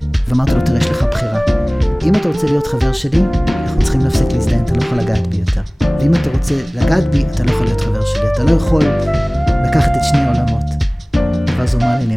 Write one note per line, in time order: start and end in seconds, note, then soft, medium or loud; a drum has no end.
0.00 0.11 D2 medium
0.00 maracas soft
0.14 kick medium
0.14 closed hi-hat loud
0.14 maracas medium
0.34 maracas soft
0.47 0.93 E2 medium
0.47 1.27 D3 medium
0.47 1.27 A#3 medium
0.47 1.27 C4 medium
0.47 0.56 E4 medium
0.47 kick medium
0.47 closed hi-hat medium
0.47 maracas soft
0.55 1.31 F4 medium
0.67 high conga medium
0.67 maracas soft
0.80 1.03 C5 medium
0.80 snare loud
0.80 closed hi-hat medium
0.80 maracas medium
1.00 1.16 D5 medium
1.00 kick medium
1.00 maracas soft
1.13 1.34 E5 medium
1.13 open hi-hat medium
1.13 low conga medium
1.13 maracas soft
1.34 1.70 D5 loud
1.34 high conga soft
1.34 maracas soft
1.47 1.93 C2 loud
1.47 2.51 D3 medium
1.47 2.51 A#3 medium
1.47 2.52 C4 medium
1.47 2.52 F4 medium
1.47 kick loud
1.47 closed hi-hat medium
1.47 maracas medium
1.67 1.84 C5 medium
1.67 snare soft
1.67 maracas soft
1.80 2.01 A4 medium
1.80 kick medium
1.80 closed hi-hat medium
1.80 maracas soft
2.00 2.13 D2 loud
2.00 2.37 G4 medium
2.00 closed hi-hat medium
2.00 maracas soft
2.14 snare loud
2.14 closed hi-hat medium
2.14 maracas medium
2.34 2.70 A4 medium
2.34 closed hi-hat soft
2.34 high conga medium
2.34 maracas soft
2.47 closed hi-hat medium
2.47 low conga medium
2.47 maracas soft
2.67 2.80 A#4 medium
2.67 maracas soft
2.80 2.96 G4 medium
2.80 kick medium
2.80 closed hi-hat loud
2.80 maracas medium
3.01 maracas soft
3.14 3.48 D3 medium
3.14 3.48 A#3 medium
3.14 3.48 C4 medium
3.14 3.71 F4 medium
3.14 3.47 F4 medium
3.14 kick medium
3.14 closed hi-hat medium
3.14 maracas soft
3.33 3.48 C2 medium
3.33 kick medium
3.33 closed hi-hat soft
3.33 high conga medium
3.33 maracas soft
3.47 3.93 D#2 loud
3.47 4.03 D#3 medium
3.47 4.03 F#3 medium
3.47 4.04 C#4 medium
3.47 4.04 F4 medium
3.47 snare loud
3.47 closed hi-hat medium
3.47 maracas medium
3.67 maracas soft
3.75 3.83 F#4 medium
3.81 4.37 G4 medium
3.81 kick medium
3.81 closed hi-hat medium
3.81 low conga medium
3.81 maracas soft
4.00 4.13 D#2 medium
4.00 high conga soft
4.00 maracas soft
4.13 4.60 D2 loud
4.13 5.18 D3 medium
4.13 4.22 E3 medium
4.13 5.18 C4 medium
4.13 5.19 E4 medium
4.13 kick loud
4.13 closed hi-hat medium
4.13 maracas medium
4.20 5.21 F3 medium
4.33 4.45 A4 medium
4.33 maracas soft
4.46 4.68 F4 medium
4.46 4.51 G4 medium
4.46 kick medium
4.46 closed hi-hat medium
4.46 maracas soft
4.67 4.79 E2 medium
4.67 5.31 G4 medium
4.67 maracas soft
4.80 snare loud
4.80 closed hi-hat medium
4.80 maracas medium
5.00 closed hi-hat soft
5.00 high conga medium
5.00 maracas soft
5.13 5.43 F2 medium
5.13 closed hi-hat medium
5.13 low conga medium
5.13 maracas soft
5.33 maracas soft
5.46 kick medium
5.46 closed hi-hat loud
5.46 maracas medium
5.66 maracas soft
5.80 6.26 D2 medium
5.80 6.60 D3 medium
5.80 6.60 F3 medium
5.80 6.61 C4 medium
5.80 6.61 D4 loud
5.80 kick medium
5.80 closed hi-hat medium
5.80 maracas soft
6.00 high conga medium
6.00 maracas soft
6.14 snare loud
6.14 closed hi-hat medium
6.14 maracas medium
6.34 kick medium
6.34 maracas soft
6.47 open hi-hat medium
6.47 low conga medium
6.47 maracas soft
6.67 high conga soft
6.67 maracas soft
6.80 7.27 D2 loud
6.80 7.85 D3 medium
6.80 7.85 F3 medium
6.80 7.85 C4 medium
6.80 7.85 E4 medium
6.80 kick loud
6.80 closed hi-hat medium
6.80 maracas medium
7.00 maracas soft
7.13 kick medium
7.13 closed hi-hat medium
7.13 maracas soft
7.33 8.63 G1 medium
7.33 maracas medium
7.47 7.72 A4 medium
7.47 snare loud
7.47 closed hi-hat medium
7.47 maracas medium
7.67 7.96 A#4 medium
7.67 closed hi-hat soft
7.67 high conga medium
7.67 maracas soft
7.81 closed hi-hat medium
7.81 low conga medium
7.81 maracas soft
7.94 8.18 C5 medium
8.01 maracas soft
8.14 8.41 D5 loud
8.14 closed hi-hat loud
8.14 maracas medium
8.34 maracas soft
8.39 8.60 A#4 medium
8.47 8.79 D3 medium
8.47 8.81 F3 medium
8.47 8.81 C4 medium
8.47 8.81 E4 medium
8.47 kick medium
8.47 closed hi-hat medium
8.47 maracas soft
8.61 8.81 C5 medium
8.67 8.79 F1 medium
8.67 kick medium
8.67 high conga medium
8.67 maracas soft
8.80 9.26 G1 loud
8.80 9.36 D3 medium
8.80 9.37 G3 medium
8.80 9.37 B3 medium
8.80 9.37 F4 medium
8.80 9.03 D5 loud
8.80 snare loud
8.80 closed hi-hat medium
8.80 maracas medium
9.01 maracas soft
9.06 9.26 E5 loud
9.14 kick medium
9.14 open hi-hat medium
9.14 low conga medium
9.14 maracas soft
9.29 10.90 F5 loud
9.34 9.46 C#2 medium
9.34 high conga soft
9.34 maracas soft
9.46 9.93 C2 loud
9.46 10.51 D3 medium
9.46 10.51 A#3 medium
9.46 10.51 C4 medium
9.46 10.52 F4 medium
9.46 kick loud
9.46 closed hi-hat medium
9.46 maracas medium
9.67 maracas soft
9.80 kick medium
9.80 closed hi-hat medium
9.80 maracas soft
10.01 10.77 D2 medium
10.01 maracas soft
10.14 snare loud
10.14 closed hi-hat medium
10.14 maracas medium
10.34 closed hi-hat soft
10.34 high conga medium
10.34 maracas soft
10.47 closed hi-hat medium
10.47 low conga medium
10.47 maracas soft
10.67 maracas soft
10.80 kick medium
10.80 closed hi-hat loud
10.80 maracas medium
11.00 maracas soft
11.13 11.59 F2 medium
11.13 11.93 D3 medium
11.13 11.94 A#3 medium
11.13 11.94 C4 medium
11.13 11.94 D4 loud
11.13 kick medium
11.13 closed hi-hat medium
11.13 maracas soft
11.34 high conga medium
11.34 maracas soft
11.47 snare loud
11.47 closed hi-hat medium
11.47 maracas medium
11.67 kick medium
11.67 maracas soft
11.80 11.97 F5 loud
11.80 open hi-hat medium
11.80 low conga medium
11.80 maracas soft
12.01 high conga soft
12.01 maracas soft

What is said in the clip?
ואמרתי לו, תראה, יש לך בחירה. אם אתה רוצה להיות חבר שלי, אנחנו צריכים להפסיק להזדיין, אתה לא יכול לגעת בי יותר. ואם אתה רוצה לגעת בי, אתה לא יכול להיות חבר שלי. אתה לא יכול לקחת את שני העולמות. ואז הוא אמר לי, אני